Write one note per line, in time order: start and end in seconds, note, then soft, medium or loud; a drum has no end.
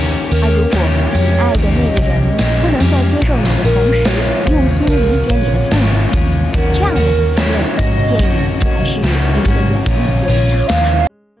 0.00 0.14 D#2 medium
0.00 0.30 D#3 medium
0.00 0.30 A#3 medium
0.00 0.30 C#4 medium
0.00 0.28 G4 medium
0.29 0.64 D#2 medium
0.29 0.70 A#3 soft
0.29 0.70 C#4 soft
0.29 0.71 G4 soft
0.29 0.73 A#4 medium
0.29 closed hi-hat medium
0.70 1.06 D#2 medium
0.70 1.13 D#3 medium
0.70 1.13 A#3 medium
0.70 1.12 C#4 medium
0.70 1.11 G4 medium
0.70 1.55 C#5 medium
0.70 snare loud
0.70 closed hi-hat medium
1.12 1.47 F2 medium
1.12 1.54 A#3 soft
1.12 1.55 C#4 soft
1.12 1.54 G4 soft
1.12 closed hi-hat medium
1.54 1.88 D#2 medium
1.54 1.96 D#3 medium
1.54 1.96 A#3 medium
1.54 1.96 C#4 medium
1.54 1.94 G4 medium
1.54 2.37 D#5 loud
1.54 kick medium
1.54 closed hi-hat medium
1.96 2.30 C2 medium
1.96 2.38 A#3 soft
1.96 2.38 C#4 soft
1.96 2.38 G4 soft
1.96 kick medium
1.96 closed hi-hat medium
2.38 2.72 A#1 medium
2.38 2.80 D#3 medium
2.38 2.80 A#3 medium
2.38 2.80 C#4 medium
2.38 2.78 G4 medium
2.38 2.96 D#5 medium
2.38 snare medium
2.38 closed hi-hat medium
2.79 3.13 F2 medium
2.79 3.22 A#3 soft
2.79 3.22 C#4 soft
2.79 3.21 G4 soft
2.79 closed hi-hat medium
3.21 3.55 A#1 medium
3.21 3.63 A#2 medium
3.21 3.63 F3 medium
3.21 3.63 G#3 medium
3.21 3.63 C#4 medium
3.21 3.61 F4 medium
3.21 kick loud
3.21 closed hi-hat medium
3.44 snare soft
3.62 4.30 A#1 medium
3.62 4.05 G#3 soft
3.62 4.05 C#4 soft
3.62 4.04 F4 soft
3.62 4.06 A#4 loud
3.62 closed hi-hat medium
4.05 4.46 A#2 medium
4.05 4.46 F3 medium
4.05 4.47 G#3 medium
4.05 4.46 C#4 medium
4.05 4.44 F4 medium
4.05 4.48 C#5 loud
4.05 snare loud
4.05 closed hi-hat medium
4.45 4.80 D#2 medium
4.45 4.88 G#3 soft
4.45 4.88 C#4 soft
4.45 4.87 F4 medium
4.45 4.89 C5 loud
4.45 kick medium
4.45 closed hi-hat medium
4.87 5.21 C#2 medium
4.87 5.29 F3 medium
4.87 5.30 G#3 medium
4.87 5.30 C#4 medium
4.87 5.28 F4 medium
4.87 5.31 A#4 loud
4.87 kick medium
4.87 closed hi-hat medium
5.29 5.63 A#1 medium
5.29 5.71 G#3 soft
5.29 5.72 C#4 soft
5.29 5.71 F4 soft
5.29 6.12 C#5 medium
5.29 kick medium
5.29 closed hi-hat medium
5.71 6.05 G#1 medium
5.71 6.12 A#2 medium
5.71 6.12 F3 medium
5.71 6.13 G#3 medium
5.71 6.12 C#4 medium
5.71 6.10 F4 medium
5.71 snare loud
5.71 closed hi-hat medium
6.11 6.46 D#2 medium
6.11 6.54 G#3 soft
6.11 6.53 C#4 soft
6.11 6.53 F4 soft
6.11 kick medium
6.11 closed hi-hat medium
6.53 6.87 D#2 medium
6.53 6.95 D#3 medium
6.53 6.95 A#3 medium
6.53 6.96 C#4 medium
6.53 6.94 F#4 medium
6.53 7.38 A#4 medium
6.53 kick loud
6.53 closed hi-hat medium
6.95 7.62 D#2 medium
6.95 7.36 A#3 soft
6.95 7.36 C#4 soft
6.95 7.37 F#4 medium
6.95 closed hi-hat medium
7.36 7.78 D#3 medium
7.36 7.78 A#3 medium
7.36 7.78 C#4 medium
7.36 7.77 F#4 medium
7.36 7.77 C#5 medium
7.36 snare loud
7.36 closed hi-hat medium
7.77 8.20 G#2 medium
7.77 8.20 A#3 soft
7.77 8.20 C#4 soft
7.77 8.20 F#4 soft
7.77 8.99 D#5 loud
7.77 kick medium
7.77 closed hi-hat medium
8.19 8.62 F#2 medium
8.19 8.61 D#3 medium
8.19 8.62 A#3 medium
8.19 8.61 C#4 medium
8.19 8.59 F#4 medium
8.19 kick medium
8.19 closed hi-hat medium
8.60 8.95 D#2 medium
8.60 9.03 A#3 soft
8.60 9.04 C#4 soft
8.60 9.02 F#4 soft
8.60 kick medium
8.60 closed hi-hat medium
9.03 9.36 C#2 loud
9.03 9.44 D#3 medium
9.03 9.45 A#3 medium
9.03 9.45 C#4 medium
9.03 9.44 F#4 medium
9.03 snare medium
9.03 closed hi-hat medium
9.45 9.79 G#2 medium
9.45 9.87 A#3 soft
9.45 9.86 C#4 soft
9.45 9.86 F#4 medium
9.45 kick medium
9.45 closed hi-hat medium
9.86 10.20 A#1 loud
9.86 10.28 A#2 medium
9.86 10.28 F3 medium
9.86 10.28 G#3 medium
9.86 10.28 C#4 medium
9.86 10.27 F4 medium
9.86 10.68 C#5 loud
9.86 kick loud
9.86 closed hi-hat medium
10.28 10.61 A#1 medium
10.28 10.69 G#3 soft
10.28 10.70 C#4 soft
10.28 10.69 F4 soft
10.28 closed hi-hat medium
10.67 11.03 D#2 medium
10.67 11.07 A#2 medium
10.67 11.07 F3 medium
10.67 11.07 G#3 medium
10.67 11.07 F5 loud
10.67 snare loud
10.67 closed hi-hat medium
10.71 11.07 C#4 medium
10.71 11.07 F4 medium